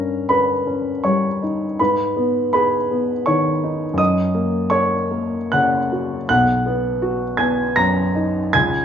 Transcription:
0.00 1.75 G2 soft
0.00 0.52 C#4 soft
0.00 0.26 A#4 soft
0.00 0.29 A#5 medium
0.29 0.90 A#4 soft
0.29 1.01 B4 soft
0.29 1.04 B5 medium
0.67 1.27 C#4 soft
1.04 1.64 G3 soft
1.04 1.39 C#5 soft
1.04 1.42 C#6 medium
1.43 1.79 D#4 soft
1.79 3.95 G#2 soft
1.79 2.49 B4 soft
1.79 2.51 B5 medium
2.16 2.74 B3 soft
2.53 3.12 G#4 soft
2.53 3.23 B4 soft
2.53 3.26 B5 medium
2.91 3.49 B3 soft
3.26 3.85 D#3 soft
3.26 3.95 C#5 soft
3.26 3.99 C#6 medium
3.64 3.99 D#4 soft
3.94 6.23 F#2 soft
3.98 4.67 D#5 medium
3.98 4.71 D#6 medium
4.35 4.95 A#3 soft
4.70 5.36 A#4 soft
4.70 5.49 C#5 soft
4.70 5.52 C#6 medium
5.11 5.77 A#3 soft
5.52 6.15 C#3 soft
5.52 6.25 F#5 soft
5.52 6.27 F#6 medium
5.92 6.29 F#4 soft
6.29 8.50 B1 soft
6.29 7.35 F#5 medium
6.29 7.38 F#6 medium
6.66 7.24 B3 soft
7.02 7.61 F#4 soft
7.37 7.99 B3 soft
7.37 7.73 G#5 medium
7.37 7.75 G#6 medium
7.76 8.39 F#2 soft
7.76 8.50 A#5 medium
7.76 8.54 A#6 medium
8.15 8.54 D#4 soft
8.53 8.84 C#2 soft
8.53 8.84 G#5 medium
8.53 8.84 G#6 medium

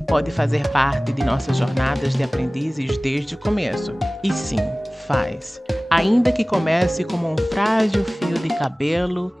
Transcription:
0.00 0.10 D#5 medium
0.08 0.27 A#1 loud
0.08 0.76 F3 medium
0.08 0.76 A#3 medium
0.08 0.76 C#4 medium
0.08 0.76 G#4 medium
0.08 0.63 C#5 medium
0.08 kick loud
0.08 closed hi-hat medium
0.37 0.55 A#2 loud
0.37 closed hi-hat medium
0.65 0.94 A#1 medium
0.65 0.94 C#5 medium
0.65 kick loud
0.65 clap loud
0.65 closed hi-hat medium
0.92 1.11 A#2 loud
0.92 1.05 D#5 medium
0.92 closed hi-hat medium
1.07 clap medium
1.20 1.39 C2 loud
1.20 1.43 F3 medium
1.20 1.43 G3 medium
1.20 1.43 C4 medium
1.20 1.44 G4 medium
1.20 1.73 F5 medium
1.20 kick loud
1.20 snare medium
1.20 closed hi-hat medium
1.30 snare soft
1.40 snare medium
1.49 1.67 C3 medium
1.49 1.99 F3 medium
1.49 2.00 G3 medium
1.49 2.00 C4 medium
1.49 2.00 G4 medium
1.49 snare medium
1.49 closed hi-hat medium
1.58 snare medium
1.67 snare medium
1.77 1.95 C2 loud
1.77 2.35 C5 loud
1.77 kick loud
1.77 snare medium
1.77 closed hi-hat medium
1.86 snare medium
1.96 snare medium
2.05 2.23 C3 medium
2.05 snare medium
2.05 closed hi-hat medium
2.15 snare medium
2.24 snare medium
2.33 3.00 F3 medium
2.33 3.01 G#3 medium
2.33 3.01 C4 medium
2.33 3.01 G#4 medium
2.33 2.91 A#4 medium
2.33 kick loud
2.33 snare soft
2.33 closed hi-hat medium
2.61 closed hi-hat medium
2.89 3.44 G#4 medium
2.89 kick loud
2.89 snare medium
2.89 closed hi-hat medium
3.17 closed hi-hat medium
3.45 4.03 G#4 loud
3.45 kick loud
3.45 snare medium
3.45 closed hi-hat medium
3.73 4.07 F3 medium
3.73 4.07 G#3 medium
3.73 4.07 C4 medium
3.73 4.07 G#4 medium
3.73 closed hi-hat medium
4.01 4.59 F5 loud
4.01 kick loud
4.01 snare medium
4.01 closed hi-hat medium
4.29 5.19 D#3 medium
4.29 5.19 G#3 medium
4.29 5.19 C4 medium
4.29 5.19 G4 medium
4.29 closed hi-hat medium
4.57 5.15 D#5 loud
4.57 kick loud
4.57 snare medium
4.57 closed hi-hat medium
4.85 closed hi-hat medium
5.13 5.68 C5 loud
5.13 kick loud
5.13 snare medium
5.13 closed hi-hat medium
5.42 closed hi-hat medium
5.69 6.27 C5 loud
5.69 kick loud
5.69 snare medium
5.69 closed hi-hat medium
5.97 6.31 D#3 medium
5.97 6.31 G#3 medium
5.97 6.31 C4 medium
5.97 6.32 G4 medium
5.97 snare medium
5.97 closed hi-hat medium
6.25 6.78 D#5 loud
6.25 kick loud
6.25 snare medium
6.25 closed hi-hat medium
6.53 6.70 D#3 medium
6.53 6.70 G#3 medium
6.53 6.71 C4 medium
6.53 6.71 G4 medium
6.53 snare medium
6.53 closed hi-hat medium
6.82 7.49 D#3 medium
6.82 7.49 A#3 medium
6.82 7.49 C#4 medium
6.82 7.49 G#4 medium
6.82 7.40 C5 loud
6.82 kick loud
6.82 snare medium
6.82 closed hi-hat medium
7.10 snare medium
7.10 open hi-hat medium
7.38 7.93 A#4 loud
7.38 kick loud
7.38 snare loud
7.38 closed hi-hat medium
7.52 snare loud
7.66 snare loud
7.66 open hi-hat medium
7.80 snare loud
7.94 8.52 A#4 loud
7.94 kick loud
7.94 snare loud
7.94 closed hi-hat medium
8.08 snare loud
8.22 8.56 D#3 medium
8.22 8.56 A#3 medium
8.22 8.56 C#4 medium
8.22 8.56 A#4 medium
8.22 snare loud
8.22 open hi-hat medium
8.36 snare loud
8.50 8.64 F5 loud
8.50 snare loud
8.50 closed hi-hat medium

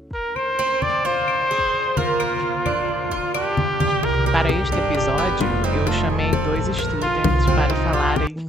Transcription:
0.14 0.38 A#4 medium
0.36 0.84 C5 medium
0.36 high conga soft
0.36 claves medium
0.59 1.03 C4 medium
0.59 high conga soft
0.82 1.08 D5 medium
0.82 high conga medium
1.05 1.49 F4 medium
1.05 1.99 C5 loud
1.05 high conga soft
1.28 high conga soft
1.28 claves medium
1.51 1.95 G#4 medium
1.51 high conga soft
1.74 high conga soft
1.97 3.35 F4 medium
1.97 2.19 A#4 medium
1.97 high conga medium
2.20 2.64 A#3 medium
2.20 high conga soft
2.20 claves medium
2.43 high conga soft
2.65 3.10 D4 medium
2.65 high conga medium
2.65 claves medium
2.89 high conga soft
3.11 3.34 F4 medium
3.11 high conga soft
3.34 3.79 D4 medium
3.34 4.06 G4 medium
3.34 high conga soft
3.34 claves medium
3.57 high conga medium
3.80 4.03 G4 medium
3.80 high conga medium
4.03 4.68 C2 medium
4.03 4.27 A#4 loud
4.03 high bongo medium
4.03 high conga soft
4.26 4.71 G4 medium
4.26 4.52 A#4 medium
4.26 high conga soft
4.49 4.96 G4 medium
4.49 high bongo medium
4.49 high conga medium
4.72 5.37 G1 medium
4.72 5.17 D4 medium
4.72 high conga soft
4.95 5.43 G4 medium
4.95 high bongo medium
4.95 high conga soft
5.18 5.63 B3 medium
5.18 high conga soft
5.41 6.49 F1 medium
5.41 5.66 F4 medium
5.41 high bongo medium
5.41 low bongo medium
5.41 high conga soft
5.64 5.86 C4 medium
5.64 5.89 D#4 medium
5.87 6.31 A3 medium
5.87 6.10 F4 medium
5.87 high bongo medium
5.87 high conga soft
6.10 6.75 A4 medium
6.10 high conga soft
6.33 6.77 C4 medium
6.33 high bongo medium
6.33 high conga medium
6.55 7.20 A#1 medium
6.55 high bongo soft
6.55 high conga soft
6.79 7.01 A#4 medium
6.79 high bongo medium
6.79 high conga soft
7.02 7.46 F4 medium
7.02 7.72 F4 medium
7.02 high bongo soft
7.02 high conga soft
7.24 8.27 C2 medium
7.24 high bongo medium
7.24 low bongo medium
7.24 high conga medium
7.47 7.92 C4 medium
7.47 high bongo soft
7.47 high conga medium
7.70 7.95 D#4 medium
7.70 high bongo medium
7.70 high conga soft
7.93 8.18 F4 medium
7.93 8.27 G4 medium
7.93 high conga soft
8.16 8.27 G4 medium
8.16 high bongo medium
8.16 high conga medium

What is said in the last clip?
Para este episódio, eu chamei dois estudantes para falarem